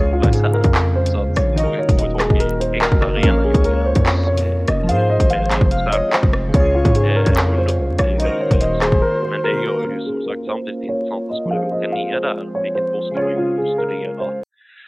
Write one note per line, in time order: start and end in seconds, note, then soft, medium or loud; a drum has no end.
0.00 0.22 C#2 loud
0.00 1.52 C#3 medium
0.00 1.54 G#3 medium
0.00 1.54 C#4 medium
0.00 1.56 C#4 medium
0.00 1.54 F4 medium
0.00 1.55 F4 medium
0.00 1.57 G#4 medium
0.00 1.56 F5 medium
0.13 0.30 F4 medium
0.23 0.63 G#2 loud
0.23 kick loud
0.23 closed hi-hat medium
0.33 0.51 G#4 medium
0.33 closed hi-hat medium
0.54 0.93 A#4 medium
0.64 1.18 F2 loud
0.64 kick loud
0.64 closed hi-hat medium
0.75 clap loud
0.96 1.35 C5 medium
1.06 closed hi-hat loud
1.16 1.28 C2 loud
1.27 1.36 F2 loud
1.36 1.67 A#1 loud
1.36 1.54 C#5 medium
1.36 cross-stick loud
1.36 closed hi-hat medium
1.53 3.17 D#3 medium
1.53 3.19 D#4 medium
1.57 4.86 A#3 medium
1.57 3.22 D#4 medium
1.57 3.22 F#4 medium
1.57 3.21 F#4 medium
1.57 1.75 D#5 medium
1.57 3.22 D#5 medium
1.57 closed hi-hat medium
1.63 3.20 A#4 medium
1.78 1.96 C#5 medium
1.89 2.28 D#1 loud
1.89 kick loud
1.89 closed hi-hat medium
1.99 2.16 D#5 medium
1.99 closed hi-hat medium
2.20 2.37 G#4 medium
2.20 cross-stick loud
2.20 clap medium
2.20 closed hi-hat medium
2.30 2.90 D#1 loud
2.30 kick medium
2.40 2.57 A#4 medium
2.40 closed hi-hat medium
2.61 2.78 C5 medium
2.61 closed hi-hat medium
2.82 3.21 A#4 loud
2.82 clap loud
2.92 3.22 F#1 loud
2.92 kick loud
3.03 cross-stick loud
3.17 4.82 A#3 medium
3.17 4.84 A#4 medium
3.23 3.53 A#1 loud
3.23 4.87 C#4 medium
3.23 4.86 C#4 medium
3.23 8.16 F4 medium
3.23 3.40 A#4 medium
3.23 4.87 A#4 medium
3.23 4.43 C#5 loud
3.23 kick loud
3.23 closed hi-hat medium
3.28 4.88 F5 medium
3.44 3.61 G#4 medium
3.54 3.94 C#2 loud
3.54 kick loud
3.54 closed hi-hat medium
3.64 3.82 A#4 medium
3.64 closed hi-hat medium
3.85 4.24 C5 medium
3.95 4.65 F2 loud
3.95 kick loud
3.95 closed hi-hat medium
4.06 clap loud
4.27 4.66 C#5 medium
4.37 closed hi-hat loud
4.67 4.90 F1 loud
4.67 4.85 D#5 medium
4.67 cross-stick loud
4.67 closed hi-hat medium
4.83 6.48 F3 medium
4.83 6.50 F4 medium
4.89 5.18 G#2 loud
4.89 6.53 G#3 medium
4.89 6.53 C4 medium
4.89 6.52 G#4 medium
4.89 5.67 C5 loud
4.89 6.53 C5 medium
4.89 5.06 F5 medium
4.89 closed hi-hat medium
4.94 6.54 C5 medium
5.10 5.27 D#5 medium
5.20 5.60 G#1 loud
5.20 kick loud
5.20 closed hi-hat medium
5.30 5.47 F5 medium
5.30 closed hi-hat medium
5.51 5.90 C5 medium
5.51 clap medium
5.51 closed hi-hat medium
5.61 5.83 F1 loud
5.61 kick medium
5.71 5.91 F5 loud
5.71 closed hi-hat medium
5.82 5.94 D#1 loud
5.92 6.02 F1 loud
5.92 6.10 C#5 medium
5.92 6.12 D#5 medium
5.92 closed hi-hat medium
6.13 6.52 C5 medium
6.13 clap loud
6.23 6.53 F1 loud
6.23 kick loud
6.34 cross-stick loud
6.49 8.14 C#3 medium
6.49 8.16 C#4 medium
6.54 6.84 C#2 loud
6.54 8.18 G#3 medium
6.54 8.18 C#4 medium
6.54 8.18 F4 medium
6.54 7.74 C#5 loud
6.54 6.72 C#5 medium
6.54 8.18 F5 medium
6.54 kick loud
6.54 closed hi-hat medium
6.60 8.19 G#4 medium
6.75 6.92 F4 medium
6.85 7.25 G#2 loud
6.85 kick loud
6.85 closed hi-hat medium
6.95 7.13 G#4 medium
6.95 closed hi-hat medium
7.16 7.55 A#4 medium
7.26 7.80 F2 loud
7.26 kick medium
7.26 closed hi-hat medium
7.37 clap loud
7.58 7.97 C5 medium
7.68 closed hi-hat medium
7.78 7.90 C2 loud
7.89 7.99 F2 loud
7.98 8.29 A#1 loud
7.98 8.16 C#5 medium
7.98 cross-stick loud
7.98 closed hi-hat medium
8.15 9.79 D#3 medium
8.15 9.81 D#4 medium
8.20 9.84 A#3 medium
8.20 9.84 D#4 medium
8.20 9.84 F#4 medium
8.20 9.83 F#4 medium
8.20 9.84 A#4 medium
8.20 9.61 C5 loud
8.20 8.37 D#5 medium
8.20 closed hi-hat medium
8.26 9.82 A#4 medium
8.41 8.58 C#5 medium
8.51 8.91 D#1 loud
8.51 kick loud
8.51 closed hi-hat medium
8.61 8.78 D#5 medium
8.61 closed hi-hat medium
8.82 8.99 G#4 medium
8.82 cross-stick loud
8.82 clap medium
8.82 closed hi-hat medium
8.92 9.02 D#1 loud
8.92 kick medium
9.02 9.19 A#4 medium
9.23 9.40 C5 medium
9.44 9.83 A#4 medium
9.64 9.84 A#4 medium
9.79 11.44 A#3 medium
9.79 11.46 A#4 medium
9.85 11.49 A#3 medium
9.85 11.49 C#4 medium
9.85 11.48 C#4 medium
9.85 11.49 F4 medium
9.85 10.02 A#4 medium
9.85 11.49 A#4 medium
9.90 11.50 F5 medium
10.06 10.23 G#4 medium
10.26 10.44 A#4 medium
10.47 10.86 C5 medium
10.89 11.28 C#5 medium
11.30 11.47 D#5 medium
11.45 13.10 F3 medium
11.45 13.12 F4 medium
11.51 14.44 G#3 medium
11.51 13.15 C4 medium
11.51 14.44 F4 medium
11.51 13.14 G#4 medium
11.51 13.15 C5 medium
11.51 11.68 F5 medium
11.56 13.16 C5 medium
11.72 11.89 D#5 medium
11.92 12.09 F5 medium
12.13 12.52 C5 medium
12.55 12.72 C#5 medium
12.75 13.14 C5 medium
13.11 14.44 C#3 medium
13.11 14.44 C#4 medium
13.16 14.44 C#4 medium
13.16 14.44 F4 medium
13.16 13.34 C#5 medium
13.16 14.44 F5 medium
13.22 14.44 G#4 medium
13.37 13.54 F4 medium
13.58 13.75 G#4 medium
13.78 14.17 A#4 medium
14.20 14.44 C5 medium